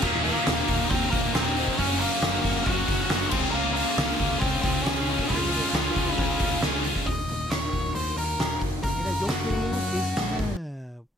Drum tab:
CC |x---------------|--------------x-|----------------|----------------|
HH |--o-o-o-o-o-o-o-|o-o-o-o-o-o-o---|--o-o-o-o-o-o-o-|o-o-o-o-o-o-o-o-|
SD |----o-------o---|----o-------o---|----o-------o---|----o-------o---|
BD |o-----o-o-o----o|o-----o-o-o---o-|------o-o-o----o|o-----o-o-o----o|

CC |----------------|----------------|
HH |o-o-o-o-o-o-o-o-|o-o-o-o-o-o-o-o-|
SD |----o-------o---|----o-------o---|
BD |o-----o-------o-|o-----o-------o-|